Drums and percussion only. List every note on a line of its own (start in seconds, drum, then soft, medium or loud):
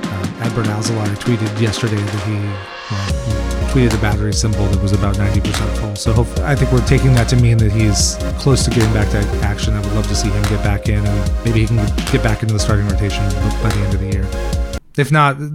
0.04 snare medium
0.04 closed hi-hat medium
0.24 kick loud
0.24 snare medium
0.24 closed hi-hat medium
0.45 snare medium
0.45 closed hi-hat soft
0.50 closed hi-hat medium
0.65 kick loud
0.65 snare medium
0.65 closed hi-hat medium
0.85 snare medium
0.85 closed hi-hat medium
1.06 kick loud
1.06 snare medium
1.06 closed hi-hat medium
1.16 closed hi-hat soft
1.21 closed hi-hat medium
1.26 snare medium
1.26 closed hi-hat medium
1.47 kick loud
1.47 snare medium
1.47 closed hi-hat medium
1.57 snare medium
1.67 snare loud
1.67 closed hi-hat medium
1.77 snare medium
1.87 kick loud
1.87 snare loud
1.87 closed hi-hat medium
1.98 snare medium
2.08 snare loud
2.08 closed hi-hat soft
2.13 closed hi-hat medium
2.18 snare medium
3.10 kick loud
3.10 closed hi-hat medium
3.10 crash loud
3.30 closed hi-hat medium
3.51 closed hi-hat medium
3.71 closed hi-hat medium
3.92 clap loud
3.92 closed hi-hat medium
4.12 kick loud
4.12 closed hi-hat medium
4.32 kick loud
4.32 closed hi-hat medium
4.53 closed hi-hat medium
4.73 kick loud
4.73 closed hi-hat medium
4.94 closed hi-hat medium
5.04 kick medium
5.14 closed hi-hat medium
5.34 kick loud
5.34 closed hi-hat medium
5.45 snare medium
5.55 clap loud
5.55 closed hi-hat medium
5.75 closed hi-hat medium
5.96 closed hi-hat medium
6.16 kick loud
6.16 closed hi-hat medium
6.36 kick loud
6.36 closed hi-hat medium
6.57 closed hi-hat medium
6.77 closed hi-hat medium
6.98 closed hi-hat medium
7.18 clap loud
7.18 closed hi-hat medium
7.38 kick loud
7.38 closed hi-hat medium
7.59 kick loud
7.59 closed hi-hat medium
7.80 closed hi-hat medium
8.00 kick loud
8.00 closed hi-hat medium
8.20 closed hi-hat medium
8.30 kick medium
8.41 closed hi-hat medium
8.61 kick loud
8.61 closed hi-hat medium
8.71 snare medium
8.82 clap loud
8.82 closed hi-hat medium
9.02 closed hi-hat medium
9.22 closed hi-hat medium
9.43 kick loud
9.43 closed hi-hat medium
9.63 kick loud
9.63 closed hi-hat medium
9.84 closed hi-hat medium
10.04 closed hi-hat medium
10.24 closed hi-hat medium
10.45 clap loud
10.45 closed hi-hat medium
10.65 kick loud
10.65 closed hi-hat medium
10.85 kick loud
10.85 closed hi-hat medium
11.06 closed hi-hat medium
11.26 kick loud
11.26 closed hi-hat medium
11.47 closed hi-hat medium
11.57 kick medium
11.67 closed hi-hat medium
11.87 kick loud
11.87 closed hi-hat medium
11.98 snare medium
12.08 clap loud
12.08 closed hi-hat medium
12.28 closed hi-hat medium
12.49 closed hi-hat medium
12.69 kick loud
12.69 closed hi-hat medium
12.90 kick loud
12.90 closed hi-hat medium
13.10 closed hi-hat medium
13.30 closed hi-hat medium
13.51 closed hi-hat medium
13.71 clap loud
13.71 closed hi-hat medium
13.92 kick loud
13.92 closed hi-hat medium
14.12 kick loud
14.12 closed hi-hat medium
14.32 closed hi-hat medium
14.53 kick loud
14.53 closed hi-hat medium
14.73 closed hi-hat medium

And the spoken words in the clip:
Um, Adbert Alzolay tweeted yesterday that he, well, he tweeted a battery symbol that was about 90% full. So hope, I think we're taking that to mean that he's close to getting back to action. I would love to see him get back in and maybe he can get back into the starting rotation by the end of the year. If not,